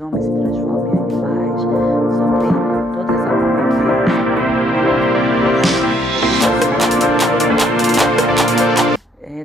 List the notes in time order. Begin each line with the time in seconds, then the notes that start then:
0.13 A#2 A#3 D4 F4 A4 C5
0.44 A#3 D4 F4 A4 D5
0.71 A#2 A#3 D4 A4 C5
0.93 snare
1.12 A#3 D4 F4 A4 D5
1.22 A#3 D4 F4 A4 C5
1.69 A#2 A#3 D4 A4 C5
2.01 A#3 D4 F4 A4 D5
2.28 A#2 A#3 D4 A4
2.32 C5
2.50 snare
2.69 A#3 D4 F4 A4 C5
3.09 A#3 D4 F4 A4 C5
3.26 C2 C3 A#3 C4 D4 E4 G4 A#4 C5
3.30 C5
3.58 A#3 C4 E4 G4 D5
3.85 C3 A#3 D4 E4
3.89 C5
4.07 snare
4.26 A#3 C4 E4 G4 D5
4.36 A#3 C4 E4 G4 C5
4.83 C3 A#3 D4 E4 C5
5.15 A#3 C4 E4 G4 D5
5.42 C3 A#3 D4 E4
5.46 C5
5.64 snare, reverse cymbal
5.83 A#3 C4 E4 G4 C5
6.22 A#3 C4 E4 G4 C5
6.40 A#2 A#3 D4 F4 A4 C5, clap, closed hi-hat, riser
6.44 C5
6.62 cross-stick, closed hi-hat
6.71 A#3 D4 F4 A4 D5
6.81 clap, closed hi-hat
6.91 closed hi-hat
6.99 A#2 A#3 D4 A4, closed hi-hat
7.03 C5
7.20 clap, closed hi-hat
7.40 A#3 D4 F4 A4 D5, closed hi-hat
7.50 A#3 D4 F4 A4 C5
7.60 clap, closed hi-hat
7.79 closed hi-hat
7.84 closed hi-hat
7.89 closed hi-hat
7.94 A#2 A#3, closed hi-hat
7.99 D4 A4 C5, clap, closed hi-hat
8.18 cross-stick, closed hi-hat
8.28 A#3 D4 F4 A4 D5
8.38 clap, closed hi-hat
8.48 closed hi-hat
8.56 A#2 A#3 D4 A4, closed hi-hat
8.60 C5
8.77 clap, closed hi-hat